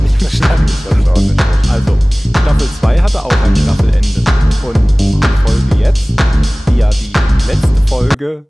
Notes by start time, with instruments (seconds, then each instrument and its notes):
0.09 closed hi-hat
0.20 open hi-hat
0.33 fingered electric bass A#1
0.43 kick, clap, closed hi-hat
0.57 fingered electric bass D2, closed hi-hat
0.68 open hi-hat
0.91 fingered electric bass G2, kick, closed hi-hat
1.05 muted fingered electric bass stroke, closed hi-hat
1.16 fingered electric bass G2, open hi-hat
1.29 fingered electric bass G1, closed hi-hat
1.39 kick, clap, closed hi-hat
1.53 closed hi-hat
1.64 fingered electric bass C2, open hi-hat
1.77 closed hi-hat
1.87 kick, closed hi-hat
2.01 closed hi-hat
2.11 open hi-hat
2.25 fingered electric bass A#1, closed hi-hat
2.35 fingered electric bass A#1, kick, clap, closed hi-hat
2.49 fingered electric bass D2, closed hi-hat
2.59 open hi-hat
2.83 kick, closed hi-hat
2.97 closed hi-hat
3.07 open hi-hat
3.21 closed hi-hat
3.31 kick, clap, closed hi-hat
3.45 fingered electric bass G2, closed hi-hat
3.55 fingered electric bass D2, open hi-hat
3.69 fingered electric bass F1, open hi-hat
3.79 fingered electric bass G1, kick, closed hi-hat
3.93 closed hi-hat
4.03 open hi-hat
4.17 fingered electric bass A#1
4.27 kick, clap, closed hi-hat
4.41 fingered electric bass D2, closed hi-hat
4.51 open hi-hat
4.75 fingered electric bass G2, kick, closed hi-hat
4.89 muted fingered electric bass stroke, closed hi-hat
4.99 fingered electric bass G2, open hi-hat
5.13 fingered electric bass G1, closed hi-hat
5.23 kick, clap, closed hi-hat
5.37 closed hi-hat
5.47 fingered electric bass C2, open hi-hat
5.61 closed hi-hat
5.71 kick, closed hi-hat
5.85 closed hi-hat
5.95 open hi-hat
6.09 fingered electric bass A#1
6.19 kick, clap, closed hi-hat
6.33 fingered electric bass D2, closed hi-hat
6.43 open hi-hat
6.67 kick, closed hi-hat
6.81 closed hi-hat
6.92 open hi-hat
7.05 closed hi-hat
7.15 kick, clap, closed hi-hat
7.29 fingered electric bass C2, closed hi-hat
7.39 muted fingered electric bass stroke, open hi-hat
7.53 fingered electric bass G1, open hi-hat
7.63 kick, closed hi-hat
7.77 closed hi-hat
7.87 open hi-hat
8.01 fingered electric bass A#1
8.11 kick